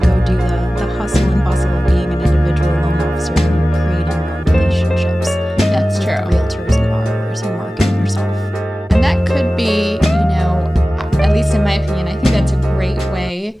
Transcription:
Already playing: F5
0.01 A#1 A#3 D4 F4 G#4 C5 D5, kick, closed hi-hat
0.37 F4 G#4 C5 F5, closed hi-hat
0.75 F4 G#4 C5 D5, closed hi-hat
1.11 C2 F4 G#4 C5 D5, closed hi-hat
1.15 A#2 F3 G#3 D4, snare
1.48 F4 G#4 C5 D5 D#5, closed hi-hat
1.84 F4 G#4 C5 D5, kick, closed hi-hat
2.22 D2 F4 G#4 C5 D5, kick
2.26 closed hi-hat
2.60 F4 G#4 C5 D5, closed hi-hat
2.98 F4 G#4 C5 D5, closed hi-hat
3.36 D#2 A#2 F3 G#3 D4 F4 G#4 C5 D5, snare, closed hi-hat
3.72 F4 G#4 C5 D5, closed hi-hat
4.07 F4 G#4 C5 D5 G5, closed hi-hat
4.45 F2 D#3 A3 C4 D#4 F4 G4 A4 C5 D#5, kick, closed hi-hat
4.54 C5
4.81 G4 A4 C5 D#5, closed hi-hat
4.91 C5
5.19 G4 A4 C5 D#5, closed hi-hat
5.27 C#5
5.57 F2 G2 D#3 A3 C4 G4 A4 C5 D#5, snare, closed hi-hat
5.62 D#5
5.95 G4 A4 C5 D#5, closed hi-hat
6.31 G4 A4 C5 D#5, kick, closed hi-hat
6.66 A2 G4 A4 C5 D#5, kick, closed hi-hat
6.72 C#5
7.05 G4 A4 C5 D#5, closed hi-hat
7.42 G4 A4 C5 D#5, closed hi-hat
7.78 F2 G2 D#3 A3 C4 G4 A4 C5 F5, snare, closed hi-hat
8.16 G4 A4 C5 D#5, closed hi-hat
8.53 G4 A4 C5 D#5, closed hi-hat
8.90 F2 A3 D#4 F4 G4 A4 C5 D#5, kick, closed hi-hat
8.95 C5
9.28 G4 A4 C5 D#5, closed hi-hat
9.64 G4 A4 C5 D#5, closed hi-hat
9.68 C#5
9.99 D#2 F2 D#3 A3 C4 G4 A4 C5 D#5, snare, closed hi-hat
10.06 F5
10.37 G4 A4 C5 D#5, closed hi-hat
10.75 G4 A4 C5 D#5, kick, closed hi-hat
11.12 D2 G4 A4 C5 D#5, kick, closed hi-hat
11.19 D#5
11.49 G4 A4 C5 D#5, closed hi-hat
11.66 D5
11.87 G4 A4 C5 D#5, closed hi-hat
12.23 C2 F2 D#3 A3 C4 G4 A4 C5 D#5, snare, closed hi-hat
12.62 G4 A4 C5 D#5, closed hi-hat
12.97 G4 A4 C5 D#5, snare, closed hi-hat

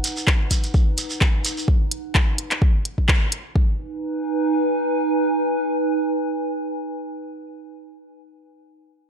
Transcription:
Already playing: D#4 B4 F#5
0.04 closed hi-hat, shekere
0.17 shekere
0.27 kick, clap, shekere
0.51 kick, closed hi-hat, shekere
0.64 closed hi-hat, shekere
0.74 kick, shekere
0.98 closed hi-hat, shekere
1.10 shekere
1.21 kick, clap, shekere
1.45 closed hi-hat, shekere
1.57 shekere
1.68 kick
1.91 closed hi-hat
2.15 kick, clap
2.38 closed hi-hat
2.51 clap, closed hi-hat
2.62 kick
2.85 closed hi-hat
2.98 kick
3.09 kick, clap
3.32 closed hi-hat
3.56 D#4, kick
3.63 B4
3.71 G#5

